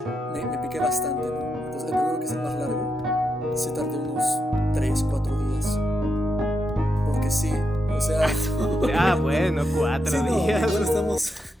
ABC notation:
X:1
M:6/8
L:1/16
Q:3/8=54
K:Abmix
V:1 name="Nylon-string guitar"
_C,2 _C2 G2 E,2 E2 G2 | _C,2 _C2 G2 E,2 E2 G2 | A,,2 C2 A2 A,2 E2 A2 | A,,2 C2 A2 A,2 E2 A2 |
E,2 D2 B2 G,2 D E B2 |]
V:2 name="Fretless electric bass" clef=bass
z12 | z12 | A,,,12 | A,,,12 |
E,,12 |]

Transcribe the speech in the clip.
me, me piqué bastante, ¿no? Entonces, el primero que es el más largo, sí tardé unos 3, 4 días. Porque sí, o sea... Ah, bueno, cuatro sí, no, días. igual estamos,